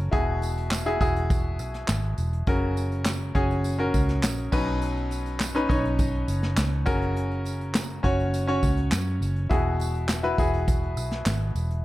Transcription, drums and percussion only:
0.13 kick, closed hi-hat
0.42 closed hi-hat, tambourine
0.57 closed hi-hat
0.71 snare, clap, tambourine
0.86 closed hi-hat
1.01 kick, closed hi-hat, tambourine
1.16 closed hi-hat
1.30 kick, closed hi-hat, tambourine
1.59 closed hi-hat, tambourine
1.74 snare, closed hi-hat
1.88 snare, clap, tambourine
2.03 closed hi-hat
2.18 closed hi-hat, tambourine
2.33 closed hi-hat
2.47 kick, closed hi-hat
2.76 closed hi-hat, tambourine
2.91 closed hi-hat
3.05 snare, clap, tambourine
3.35 kick, closed hi-hat
3.51 closed hi-hat
3.64 closed hi-hat, tambourine
3.94 kick, closed hi-hat, tambourine
4.08 snare, closed hi-hat
4.23 snare, clap, tambourine
4.37 closed hi-hat
4.52 kick, tambourine, crash
4.67 closed hi-hat
4.81 closed hi-hat
4.96 closed hi-hat
5.11 closed hi-hat, tambourine
5.26 closed hi-hat
5.40 snare, clap, tambourine
5.70 kick, closed hi-hat, tambourine
5.85 closed hi-hat
5.99 kick, closed hi-hat, tambourine
6.14 closed hi-hat
6.28 closed hi-hat, tambourine
6.42 snare, closed hi-hat
6.57 snare, clap, tambourine
6.72 closed hi-hat
6.86 kick, closed hi-hat, tambourine
7.02 closed hi-hat
7.16 closed hi-hat
7.31 closed hi-hat
7.45 closed hi-hat, tambourine
7.61 closed hi-hat
7.75 snare, clap, tambourine
8.04 kick, closed hi-hat
8.20 closed hi-hat
8.34 closed hi-hat, tambourine
8.63 kick, closed hi-hat, tambourine
8.77 closed hi-hat
8.92 snare, clap, tambourine
9.22 closed hi-hat, tambourine
9.36 closed hi-hat
9.51 kick, closed hi-hat
9.79 closed hi-hat, tambourine
9.95 closed hi-hat
10.09 snare, clap, tambourine
10.24 closed hi-hat
10.38 kick, closed hi-hat, tambourine
10.53 closed hi-hat
10.68 kick, closed hi-hat, tambourine
10.83 closed hi-hat
10.97 closed hi-hat, tambourine
11.11 snare, closed hi-hat
11.26 snare, clap, tambourine
11.41 closed hi-hat
11.55 closed hi-hat, tambourine
11.70 closed hi-hat

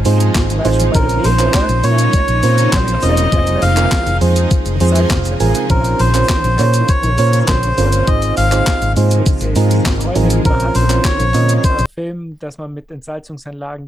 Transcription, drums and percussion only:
0.05 open hi-hat, shaker
0.20 closed hi-hat, shaker
0.35 kick, snare, clap, shaker
0.50 closed hi-hat, shaker
0.65 open hi-hat, shaker
0.80 closed hi-hat, shaker
0.95 kick, shaker
1.09 closed hi-hat, shaker
1.24 open hi-hat, shaker
1.39 clap, closed hi-hat, shaker
1.54 kick, snare, clap, shaker
1.69 closed hi-hat, shaker
1.84 open hi-hat, shaker
1.98 closed hi-hat, shaker
2.13 kick, shaker
2.28 closed hi-hat, shaker
2.43 open hi-hat, shaker
2.58 closed hi-hat, shaker
2.73 kick, snare, clap, shaker
2.88 closed hi-hat, shaker
3.03 open hi-hat, shaker
3.17 closed hi-hat, shaker
3.32 kick, shaker
3.47 closed hi-hat, shaker
3.62 open hi-hat, shaker
3.77 clap, closed hi-hat, shaker
3.92 kick, snare, clap, shaker
4.07 closed hi-hat, shaker
4.21 open hi-hat, shaker
4.36 closed hi-hat, shaker
4.51 kick, shaker
4.66 closed hi-hat, shaker
4.80 open hi-hat, shaker
4.96 closed hi-hat, shaker
5.10 kick, snare, clap, shaker
5.25 closed hi-hat, shaker
5.40 open hi-hat, shaker
5.55 closed hi-hat, shaker
5.70 kick, shaker
5.85 closed hi-hat, shaker
5.99 open hi-hat, shaker
6.14 clap, closed hi-hat, shaker
6.29 kick, snare, clap, shaker
6.44 closed hi-hat, shaker
6.59 clap, open hi-hat, shaker
6.74 closed hi-hat, shaker
6.89 kick, shaker
7.03 closed hi-hat, shaker
7.18 open hi-hat, shaker
7.33 closed hi-hat, shaker
7.48 kick, snare, clap, shaker
7.63 closed hi-hat, shaker
7.78 open hi-hat, shaker
7.92 closed hi-hat, shaker
8.07 kick, shaker
8.22 closed hi-hat, shaker
8.37 open hi-hat, shaker
8.52 clap, closed hi-hat, shaker
8.67 kick, snare, clap, shaker
8.82 closed hi-hat, shaker
8.96 open hi-hat, shaker
9.11 closed hi-hat, shaker
9.26 kick, shaker
9.41 closed hi-hat, shaker
9.56 open hi-hat, shaker
9.71 closed hi-hat, shaker
9.85 kick, snare, clap, shaker
10.01 closed hi-hat, shaker
10.15 open hi-hat, shaker
10.30 closed hi-hat, shaker
10.45 kick, shaker
10.60 closed hi-hat, shaker
10.75 open hi-hat, shaker
10.90 clap, closed hi-hat, shaker
11.04 kick, snare, clap, shaker
11.20 closed hi-hat, shaker
11.34 clap, open hi-hat, shaker
11.49 closed hi-hat, shaker
11.64 kick, shaker
11.79 closed hi-hat, shaker

